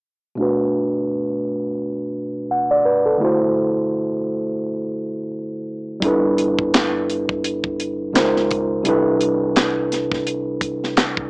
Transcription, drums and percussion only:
6.02 kick medium
6.02 closed hi-hat medium
6.38 closed hi-hat medium
6.59 kick medium
6.74 snare loud
6.74 clap medium
6.74 closed hi-hat medium
7.10 closed hi-hat medium
7.29 kick medium
7.44 closed hi-hat medium
7.64 kick medium
7.80 closed hi-hat medium
8.15 snare medium
8.15 clap medium
8.15 closed hi-hat medium
8.36 snare soft
8.51 kick medium
8.51 closed hi-hat medium
8.85 closed hi-hat medium
9.21 closed hi-hat medium
9.56 snare medium
9.56 clap medium
9.56 closed hi-hat medium
9.92 snare soft
9.92 closed hi-hat medium
10.11 kick medium
10.11 snare soft
10.27 closed hi-hat medium
10.61 kick medium
10.61 closed hi-hat medium
10.84 snare soft
10.97 snare medium
10.97 clap medium
10.97 closed hi-hat medium
11.17 kick medium

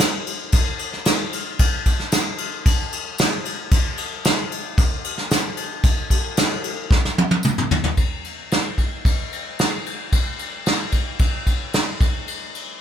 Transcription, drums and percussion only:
0.00 snare loud
0.00 tambourine loud
0.27 crash medium
0.52 kick loud
0.52 crash loud
0.79 crash medium
0.93 snare soft
1.05 snare loud
1.05 tambourine medium
1.05 crash medium
1.33 crash medium
1.59 kick loud
1.59 crash medium
1.86 kick medium
1.86 crash medium
2.00 snare soft
2.12 snare loud
2.12 tambourine loud
2.12 crash medium
2.38 crash medium
2.66 kick loud
2.66 crash loud
2.92 crash medium
3.18 snare loud
3.18 tambourine medium
3.18 crash medium
3.45 crash medium
3.71 kick loud
3.71 crash medium
3.98 crash medium
4.25 snare loud
4.25 tambourine medium
4.25 crash medium
4.52 crash medium
4.78 kick loud
4.78 crash medium
5.04 crash medium
5.18 snare soft
5.31 snare loud
5.31 tambourine medium
5.31 crash medium
5.57 crash medium
5.83 kick loud
5.83 crash medium
6.10 kick medium
6.10 crash medium
6.37 snare loud
6.37 tambourine loud
6.37 crash medium
6.64 crash medium
6.91 kick loud
6.91 snare medium
7.05 snare medium
7.18 high tom medium
7.31 high tom medium
7.43 mid tom loud
7.43 tambourine medium
7.58 mid tom loud
7.71 floor tom loud
7.84 floor tom loud
7.97 kick medium
7.97 ride medium
8.24 ride medium
8.51 snare medium
8.51 ride medium
8.78 kick medium
8.78 ride medium
9.05 kick loud
9.05 ride medium
9.32 ride medium
9.59 snare loud
9.59 ride medium
9.86 ride medium
10.12 kick medium
10.12 ride medium
10.39 ride medium
10.66 snare loud
10.66 ride medium
10.92 kick medium
10.92 ride medium
11.19 kick loud
11.19 ride medium
11.47 kick medium
11.47 ride medium
11.73 snare loud
11.73 ride medium
12.01 kick loud
12.01 ride medium
12.28 ride medium
12.55 ride medium

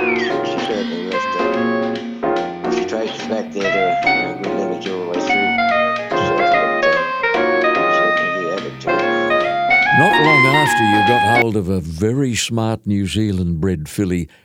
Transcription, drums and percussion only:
0.16 ride soft
0.30 floor tom soft
0.30 hi-hat pedal medium
0.43 floor tom medium
0.57 snare medium
0.70 kick medium
0.70 crash medium
1.12 hi-hat pedal medium
1.12 ride medium
1.39 snare medium
1.39 ride soft
1.53 ride medium
1.81 snare soft
1.95 ride medium
2.36 hi-hat pedal medium
2.36 ride medium
2.64 kick medium
2.64 ride soft
2.77 ride medium
3.06 snare soft
3.19 snare soft
3.19 ride medium
3.47 kick medium
3.61 hi-hat pedal medium
3.61 ride medium
4.03 ride medium
4.30 kick soft
4.44 ride medium
4.86 hi-hat pedal medium
4.86 ride medium
5.14 ride soft
5.27 ride medium
5.69 ride medium
5.96 ride medium
6.10 hi-hat pedal medium
6.38 ride soft
6.51 ride medium
6.92 ride medium
7.20 kick medium
7.34 hi-hat pedal medium
7.34 ride medium
7.61 ride medium
7.75 ride medium
8.17 ride medium
8.58 hi-hat pedal medium
8.58 ride medium
8.99 ride medium
9.40 ride medium
9.69 snare soft
9.82 hi-hat pedal medium
9.82 ride medium
10.24 hi-hat pedal medium
10.24 ride medium
10.52 ride medium
10.65 ride medium
10.93 snare medium
11.07 hi-hat pedal medium
11.07 ride medium
11.35 ride medium

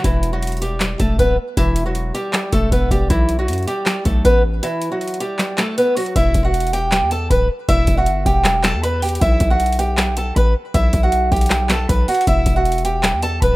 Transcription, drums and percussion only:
0.04 kick loud
0.04 closed hi-hat medium
0.23 closed hi-hat medium
0.42 closed hi-hat medium
0.47 closed hi-hat medium
0.52 closed hi-hat medium
0.57 closed hi-hat soft
0.62 closed hi-hat medium
0.80 snare loud
0.80 clap medium
0.80 closed hi-hat medium
1.00 kick loud
1.00 closed hi-hat medium
1.19 kick loud
1.19 closed hi-hat medium
1.57 kick loud
1.57 closed hi-hat medium
1.76 closed hi-hat medium
1.95 closed hi-hat medium
2.15 closed hi-hat medium
2.33 snare loud
2.33 clap medium
2.33 closed hi-hat medium
2.52 kick loud
2.52 closed hi-hat medium
2.72 kick loud
2.72 closed hi-hat medium
2.91 kick medium
2.91 closed hi-hat medium
3.10 kick loud
3.10 closed hi-hat medium
3.29 closed hi-hat medium
3.48 closed hi-hat medium
3.53 closed hi-hat medium
3.58 closed hi-hat medium
3.63 closed hi-hat soft
3.68 closed hi-hat medium
3.86 snare loud
3.86 clap medium
3.86 closed hi-hat medium
4.05 kick loud
4.05 closed hi-hat medium
4.25 kick loud
4.25 closed hi-hat medium
4.63 closed hi-hat medium
4.82 closed hi-hat medium
5.01 closed hi-hat medium
5.08 closed hi-hat medium
5.14 closed hi-hat medium
5.20 closed hi-hat medium
5.39 snare loud
5.39 clap medium
5.39 closed hi-hat medium
5.58 snare loud
5.58 clap medium
5.58 closed hi-hat medium
5.78 closed hi-hat medium
5.97 closed hi-hat medium
5.97 open hi-hat medium
6.06 closed hi-hat soft
6.16 kick loud
6.16 closed hi-hat medium
6.34 kick loud
6.34 closed hi-hat medium
6.54 closed hi-hat medium
6.60 closed hi-hat medium
6.67 closed hi-hat medium
6.73 closed hi-hat medium
6.92 snare loud
6.92 clap medium
6.92 closed hi-hat medium
7.11 closed hi-hat medium
7.30 kick loud
7.30 closed hi-hat medium
7.69 kick loud
7.69 closed hi-hat medium
7.87 kick loud
7.87 closed hi-hat medium
8.06 closed hi-hat medium
8.26 kick loud
8.26 closed hi-hat medium
8.45 snare loud
8.45 clap medium
8.45 closed hi-hat medium
8.64 snare loud
8.64 clap medium
8.64 closed hi-hat medium
8.84 closed hi-hat medium
9.02 closed hi-hat medium
9.02 open hi-hat medium
9.09 closed hi-hat medium
9.15 closed hi-hat medium
9.21 kick loud
9.21 closed hi-hat medium
9.40 kick loud
9.40 closed hi-hat medium
9.60 closed hi-hat medium
9.66 closed hi-hat medium
9.72 closed hi-hat medium
9.79 closed hi-hat medium
9.97 snare loud
9.97 clap medium
9.97 closed hi-hat medium
10.17 closed hi-hat medium
10.36 kick loud
10.36 closed hi-hat medium
10.74 kick loud
10.74 closed hi-hat medium
10.93 kick loud
10.93 closed hi-hat medium
11.12 closed hi-hat medium
11.32 kick loud
11.32 closed hi-hat medium
11.36 closed hi-hat medium
11.41 closed hi-hat medium
11.46 closed hi-hat medium
11.50 snare loud
11.50 clap medium
11.50 closed hi-hat medium
11.69 snare loud
11.69 clap medium
11.69 closed hi-hat medium
11.89 kick loud
11.89 closed hi-hat medium
12.08 closed hi-hat medium
12.08 open hi-hat medium
12.15 closed hi-hat medium
12.21 closed hi-hat medium
12.27 kick loud
12.27 closed hi-hat medium
12.46 kick loud
12.46 closed hi-hat medium
12.65 closed hi-hat medium
12.72 closed hi-hat medium
12.78 closed hi-hat medium
12.85 closed hi-hat medium
13.03 snare loud
13.03 clap medium
13.03 closed hi-hat medium
13.22 closed hi-hat medium
13.42 kick loud
13.42 closed hi-hat medium

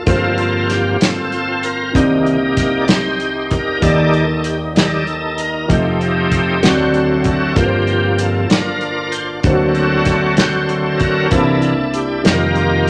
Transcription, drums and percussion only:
0.07 kick medium
0.07 closed hi-hat medium
0.38 closed hi-hat soft
0.70 snare soft
0.70 closed hi-hat medium
1.01 snare medium
1.01 closed hi-hat medium
1.32 closed hi-hat soft
1.63 closed hi-hat medium
1.95 kick medium
1.95 closed hi-hat medium
2.26 closed hi-hat soft
2.57 kick medium
2.57 snare soft
2.57 closed hi-hat medium
2.88 snare medium
2.88 closed hi-hat medium
3.20 closed hi-hat soft
3.51 kick medium
3.51 closed hi-hat medium
3.82 kick medium
3.82 closed hi-hat medium
4.13 closed hi-hat soft
4.44 closed hi-hat medium
4.76 snare medium
4.76 closed hi-hat medium
5.07 closed hi-hat soft
5.38 closed hi-hat medium
5.70 kick medium
5.70 closed hi-hat medium
6.01 closed hi-hat soft
6.32 kick medium
6.32 closed hi-hat medium
6.63 snare medium
6.63 closed hi-hat medium
6.94 closed hi-hat soft
7.24 kick medium
7.24 closed hi-hat soft
7.56 kick medium
7.56 closed hi-hat medium
7.87 closed hi-hat soft
8.19 closed hi-hat medium
8.50 snare medium
8.50 closed hi-hat medium
8.81 closed hi-hat soft
9.12 closed hi-hat medium
9.43 kick medium
9.43 closed hi-hat medium
9.75 closed hi-hat soft
10.05 kick medium
10.05 snare soft
10.05 closed hi-hat medium
10.37 snare medium
10.37 closed hi-hat medium
10.69 closed hi-hat soft
10.99 kick medium
10.99 closed hi-hat medium
11.31 kick medium
11.31 closed hi-hat medium
11.62 closed hi-hat soft
11.94 closed hi-hat medium
12.25 snare medium
12.25 closed hi-hat medium
12.56 closed hi-hat soft

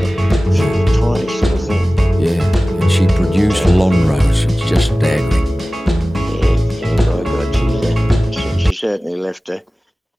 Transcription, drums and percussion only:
0.03 closed hi-hat medium
0.03 muted conga soft
0.18 closed hi-hat soft
0.30 kick loud
0.30 snare loud
0.30 high conga medium
0.45 closed hi-hat soft
0.59 closed hi-hat medium
0.59 low conga medium
0.73 closed hi-hat medium
0.87 kick loud
0.87 closed hi-hat medium
0.87 muted conga soft
1.01 closed hi-hat soft
1.15 closed hi-hat medium
1.15 muted conga soft
1.29 closed hi-hat soft
1.42 kick loud
1.42 snare loud
1.42 high conga medium
1.56 closed hi-hat soft
1.70 open hi-hat medium
1.70 high conga medium
1.83 closed hi-hat soft
1.97 kick loud
1.97 closed hi-hat medium
1.97 muted conga soft
2.13 closed hi-hat soft
2.26 closed hi-hat medium
2.26 muted conga soft
2.41 closed hi-hat soft
2.54 kick loud
2.54 snare loud
2.54 high conga medium
2.67 closed hi-hat soft
2.81 closed hi-hat medium
2.81 low conga medium
2.95 closed hi-hat soft
3.09 kick loud
3.09 closed hi-hat medium
3.09 muted conga soft
3.23 closed hi-hat soft
3.37 closed hi-hat medium
3.37 muted conga soft
3.51 closed hi-hat soft
3.64 kick loud
3.64 snare medium
3.64 high conga medium
3.78 closed hi-hat soft
3.92 open hi-hat medium
3.92 high conga medium
4.06 closed hi-hat soft
4.20 kick loud
4.20 closed hi-hat medium
4.20 muted conga soft
4.35 closed hi-hat soft
4.49 closed hi-hat medium
4.49 muted conga medium
4.63 closed hi-hat soft
4.76 kick loud
4.76 snare loud
4.76 high conga medium
4.89 closed hi-hat soft
5.04 closed hi-hat medium
5.04 low conga medium
5.18 closed hi-hat medium
5.31 kick loud
5.31 closed hi-hat medium
5.31 muted conga soft
5.46 closed hi-hat soft
5.59 closed hi-hat medium
5.59 muted conga medium
5.73 closed hi-hat soft
5.86 kick loud
5.86 snare loud
5.86 high conga medium
6.00 closed hi-hat soft
6.15 open hi-hat medium
6.15 high conga medium
6.28 closed hi-hat soft
6.42 kick loud
6.42 closed hi-hat medium
6.57 closed hi-hat soft
6.70 closed hi-hat medium
6.70 muted conga medium
6.85 closed hi-hat soft
6.98 kick loud
6.98 snare loud
6.98 high conga medium
7.11 closed hi-hat soft
7.26 open hi-hat medium
7.26 low conga medium
7.40 closed hi-hat medium
7.53 kick loud
7.53 closed hi-hat medium
7.53 muted conga medium
7.69 closed hi-hat soft
7.82 closed hi-hat medium
7.82 muted conga soft
7.96 closed hi-hat soft
8.09 kick loud
8.09 snare medium
8.09 high conga medium
8.23 closed hi-hat soft
8.37 open hi-hat medium
8.37 high conga medium
8.51 closed hi-hat soft
8.64 kick loud
8.64 closed hi-hat medium
8.64 muted conga soft

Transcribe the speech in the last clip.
Uh, She was the tiniest little thing. Yeah. And she produced Lonhro. It's, it's just staggering. Yeah, yeah, by God, she's a, she, she certainly left a.